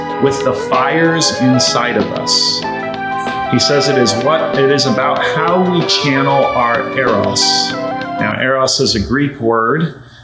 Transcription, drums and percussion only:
0.09 closed hi-hat
0.26 closed hi-hat
0.40 kick, closed hi-hat
0.58 closed hi-hat
0.73 snare
0.90 closed hi-hat
1.05 closed hi-hat
1.22 closed hi-hat
1.35 closed hi-hat
1.53 closed hi-hat
1.67 kick, closed hi-hat
1.85 closed hi-hat
2.00 snare
2.15 kick, closed hi-hat
2.30 snare, open hi-hat
2.48 closed hi-hat
2.62 kick, closed hi-hat
2.80 closed hi-hat
2.94 kick, closed hi-hat
3.12 closed hi-hat
3.27 snare
3.43 closed hi-hat
3.58 closed hi-hat
3.76 snare, closed hi-hat
3.89 closed hi-hat
4.08 closed hi-hat
4.21 kick, closed hi-hat
4.39 closed hi-hat
4.53 snare
4.69 closed hi-hat
4.84 open hi-hat
5.02 closed hi-hat
5.16 kick, closed hi-hat
5.34 closed hi-hat
5.48 kick, closed hi-hat
5.65 closed hi-hat
5.80 snare
5.97 closed hi-hat
6.12 closed hi-hat
6.29 snare, closed hi-hat
6.42 closed hi-hat
6.61 closed hi-hat
6.74 kick, closed hi-hat
6.92 closed hi-hat
7.07 snare
7.22 kick, closed hi-hat
7.38 snare, open hi-hat
7.55 closed hi-hat
7.70 kick, closed hi-hat
7.87 closed hi-hat
8.01 kick, closed hi-hat
8.19 closed hi-hat

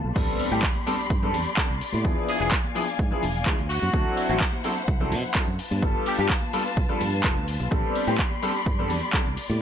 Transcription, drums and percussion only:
0.05 tambourine
0.16 kick, crash, tambourine, shaker
0.27 tambourine
0.39 open hi-hat, tambourine, shaker
0.51 tambourine, shaker
0.63 kick, clap, shaker
0.76 tambourine, high conga, shaker
0.87 open hi-hat, tambourine, shaker
0.98 tambourine, shaker
1.10 kick, tambourine, shaker
1.22 tambourine, low conga
1.33 open hi-hat, tambourine, high conga, low conga, shaker
1.46 tambourine, shaker
1.57 kick, clap, tambourine, shaker
1.70 tambourine
1.81 open hi-hat, tambourine, shaker
1.93 tambourine, high conga, shaker
2.05 kick, tambourine, shaker
2.18 tambourine
2.28 open hi-hat, tambourine, shaker
2.41 tambourine, shaker
2.52 kick, clap, shaker
2.64 tambourine, high conga, shaker
2.75 open hi-hat, tambourine, shaker
2.88 tambourine, shaker
2.99 kick, tambourine, shaker
3.11 tambourine, low conga
3.22 open hi-hat, tambourine, high conga, low conga, shaker
3.35 tambourine, shaker
3.45 kick, clap, tambourine, shaker
3.58 tambourine
3.70 open hi-hat, tambourine, shaker
3.82 tambourine, high conga, shaker
3.94 kick, tambourine, shaker
4.06 tambourine
4.17 open hi-hat, tambourine, shaker
4.30 tambourine, shaker
4.40 kick, clap, shaker
4.53 tambourine, high conga, shaker
4.64 open hi-hat, tambourine, shaker
4.77 tambourine, shaker
4.88 kick, tambourine, shaker
5.00 tambourine, low conga
5.12 open hi-hat, tambourine, high conga, low conga, shaker
5.24 tambourine, shaker
5.35 kick, clap, tambourine, shaker
5.48 tambourine
5.59 open hi-hat, tambourine, shaker
5.71 tambourine, high conga, shaker
5.82 kick, tambourine, shaker
5.95 tambourine
6.06 open hi-hat, tambourine, shaker
6.19 tambourine, shaker
6.29 kick, clap, tambourine, shaker
6.42 tambourine, high conga, shaker
6.53 open hi-hat, tambourine, shaker
6.66 tambourine, shaker
6.77 kick, tambourine, shaker
6.89 tambourine, low conga, shaker
7.00 open hi-hat, tambourine, high conga, low conga, shaker
7.14 tambourine, shaker
7.24 kick, clap, tambourine, shaker
7.37 tambourine
7.48 open hi-hat, tambourine, shaker
7.60 tambourine, high conga, shaker
7.72 kick, tambourine, shaker
7.84 tambourine
7.95 open hi-hat, tambourine, shaker
8.08 tambourine, shaker
8.18 kick, clap, shaker
8.31 tambourine, high conga, shaker
8.42 open hi-hat, tambourine, shaker
8.55 tambourine, shaker
8.66 kick, tambourine, shaker
8.79 tambourine, low conga
8.90 open hi-hat, tambourine, high conga, low conga, shaker
9.03 tambourine, shaker
9.13 kick, clap, shaker
9.26 tambourine
9.37 open hi-hat, tambourine, shaker
9.50 tambourine, high conga, shaker

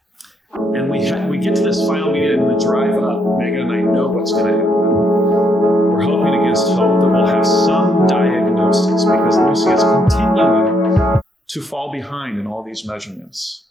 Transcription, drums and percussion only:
0.56 closed hi-hat
1.15 closed hi-hat
1.34 closed hi-hat
1.45 closed hi-hat
1.75 closed hi-hat
2.04 closed hi-hat
2.34 closed hi-hat
2.53 closed hi-hat
2.64 closed hi-hat
2.74 closed hi-hat
2.84 closed hi-hat
2.94 closed hi-hat
3.53 closed hi-hat
3.72 closed hi-hat
3.74 closed hi-hat
3.77 closed hi-hat
3.80 closed hi-hat
3.83 closed hi-hat
3.88 closed hi-hat
3.92 closed hi-hat
3.97 closed hi-hat
4.13 closed hi-hat
4.42 closed hi-hat
4.72 closed hi-hat
4.90 closed hi-hat
5.02 closed hi-hat
5.32 closed hi-hat
5.91 closed hi-hat
6.09 closed hi-hat
6.21 closed hi-hat
6.51 closed hi-hat
6.89 closed hi-hat
7.10 closed hi-hat
7.28 closed hi-hat
7.40 closed hi-hat
7.69 closed hi-hat
8.29 closed hi-hat
8.47 closed hi-hat
8.58 closed hi-hat
8.88 closed hi-hat
9.18 closed hi-hat
9.47 closed hi-hat
9.66 closed hi-hat
9.77 closed hi-hat
10.07 kick, closed hi-hat
10.66 closed hi-hat
10.85 closed hi-hat
10.96 kick, closed hi-hat
11.14 kick

